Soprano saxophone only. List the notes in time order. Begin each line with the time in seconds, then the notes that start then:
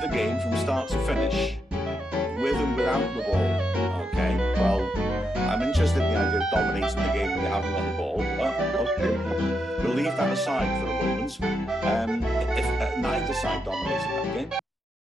Already playing: F#5
0.10 E5
0.76 C5
0.90 B4
1.16 E4
1.86 E5
1.99 C#5
2.13 A4
2.37 B4
2.54 A#4
2.78 B4
2.94 C#5
3.19 D#5
3.34 E5
3.59 C#5
3.74 A#4
3.99 G#4
4.14 A4
4.38 B4
4.54 D#5
4.79 B4
4.96 A4
5.10 C5
5.22 D#5
5.36 F#5
5.60 E5
5.75 D5
5.99 E5
6.16 F#5
6.40 G5
6.56 F#5
6.82 G4
6.96 G4
7.22 A4
7.37 B4
7.62 B4
8.19 B4
8.44 G4
8.60 G4
8.84 F#4
9.00 E4
9.16 C4
9.25 E4
10.05 G4
10.21 G4
10.46 A4
10.61 C5
10.86 C5
11.42 A4
11.67 G4
11.82 C5
12.07 A4
12.24 A4
12.48 A4
13.03 B4
13.29 C5
13.44 E5
13.70 D5
13.85 C#5
14.51 C#5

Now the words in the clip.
the game from start to finish, with and without the ball. Okay, well, I'm interested in the idea of dominating the game when you haven't got the ball, but okay, we'll leave that aside for a moment. Um, if uh, neither side dominated that game,